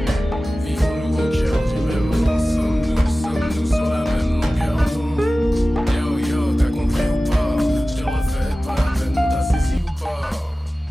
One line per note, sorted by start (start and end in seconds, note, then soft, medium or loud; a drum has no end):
0.00 0.79 D#3 medium
0.00 0.44 G#3 medium
0.00 0.66 A#3 medium
0.00 1.89 A#3 medium
0.00 0.31 D#4 medium
0.07 0.77 C2 loud
0.07 0.81 C3 medium
0.07 0.89 C4 medium
0.07 0.82 D5 medium
0.07 kick loud
0.07 clap loud
0.07 clap medium
0.31 1.75 D#4 medium
0.43 0.90 G#3 medium
0.43 0.89 G#4 medium
0.43 tambourine medium
0.67 1.03 A#3 medium
0.79 1.49 D#2 medium
0.79 2.84 D#3 medium
0.79 1.54 D#3 medium
0.79 1.50 D#5 medium
0.79 kick loud
0.79 snare medium
1.03 2.11 A#3 medium
1.16 1.89 G3 medium
1.16 2.84 D#4 medium
1.16 1.55 A#4 medium
1.16 snare medium
1.53 1.87 A#1 medium
1.53 2.25 D#3 medium
1.53 2.84 G4 medium
1.53 2.29 C5 medium
1.53 kick loud
1.53 snare medium
1.53 clap medium
1.75 3.19 D#4 medium
1.75 snare medium
1.89 2.23 A#1 medium
1.89 2.62 G3 medium
1.89 2.84 A#3 medium
1.89 snare loud
2.11 2.47 A#3 medium
2.11 snare medium
2.25 2.94 D#2 loud
2.25 2.97 D#3 medium
2.25 3.31 D#5 loud
2.25 kick loud
2.25 crash loud
2.48 3.56 A#3 medium
2.62 3.34 G3 medium
2.62 tambourine medium
2.98 3.67 D#2 medium
2.98 3.70 D#3 medium
2.98 kick loud
2.98 clap loud
2.98 clap medium
3.20 4.64 D#4 medium
3.34 4.06 G3 medium
3.34 3.46 D5 medium
3.34 tambourine medium
3.56 3.92 A#3 medium
3.70 4.39 D#2 loud
3.70 4.41 D#3 medium
3.70 4.81 D#5 loud
3.70 kick loud
3.92 5.02 A#3 medium
4.07 4.88 G3 medium
4.07 clap medium
4.07 tambourine medium
4.42 4.77 A#1 loud
4.42 4.79 D#3 medium
4.42 kick loud
4.42 clap loud
4.42 clap medium
4.65 4.88 D#4 medium
4.79 5.84 D2 loud
4.79 5.15 D3 medium
4.79 4.91 D5 medium
4.79 kick loud
4.79 tambourine medium
5.02 5.36 A#3 medium
5.17 5.87 D3 medium
5.17 7.03 A#4 loud
5.38 6.45 A#3 medium
5.52 6.23 F3 medium
5.52 tambourine medium
5.88 6.57 D2 medium
5.88 6.59 D3 medium
5.88 kick loud
5.88 clap loud
5.88 clap medium
6.09 7.54 D4 medium
6.24 6.95 F3 medium
6.24 tambourine medium
6.46 6.80 A#3 medium
6.60 7.29 D2 loud
6.60 7.31 D3 medium
6.60 kick loud
6.81 7.77 A#3 medium
6.96 7.77 F3 medium
6.96 7.35 D5 loud
6.96 clap medium
6.96 tambourine medium
7.33 7.66 D2 loud
7.33 7.69 D3 medium
7.33 8.09 D#5 loud
7.33 kick loud
7.33 clap loud
7.33 clap medium
7.55 7.78 D4 medium
7.69 8.74 C2 loud
7.69 8.05 C3 medium
7.69 kick loud
7.69 tambourine medium
7.91 8.27 C4 medium
8.06 8.76 C3 medium
8.06 9.11 G5 loud
8.27 9.36 C4 medium
8.42 9.13 G3 medium
8.42 tambourine medium
8.78 9.46 C2 loud
8.78 9.50 C3 medium
8.78 kick loud
8.78 clap loud
8.78 clap medium
8.99 9.78 D#4 medium
9.14 9.78 G3 medium
9.14 9.53 F5 loud
9.14 tambourine medium
9.37 9.72 C4 medium
9.50 9.78 C2 loud
9.50 9.78 C3 medium
9.50 9.78 G5 loud
9.50 kick loud
9.72 9.78 C4 medium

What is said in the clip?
Vivons-nous au cœur du même monde, sommes-nous, sommes-nous sur la même longueur d'onde. Yo yo, t'as compris ou pas? Je te le refais, pas la peine, t'as saisi ou pas?